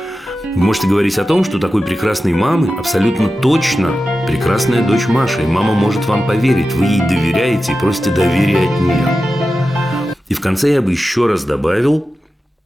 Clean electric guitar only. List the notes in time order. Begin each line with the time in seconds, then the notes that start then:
Already playing: F#4
0.44 C#4
0.61 F#4
1.30 D5
1.47 D4
1.99 F#4
2.51 C#4
2.68 F#4
2.85 F4
3.03 A#4
3.20 G4
3.54 C5
3.71 D4
4.06 A#4
4.23 F4
4.58 G4
4.75 C4
4.93 F4
5.09 A#4
5.27 G4
5.61 C5
5.79 D4
6.13 A#4
6.30 F4
6.64 G4
6.82 C4
6.99 E4
7.16 A4
7.34 F4
7.68 C5
7.85 D4
8.20 A4
8.37 E4
8.54 A4
8.72 F4
8.89 C4
9.06 E4
9.23 A4
9.40 F4
9.75 C5
9.92 D4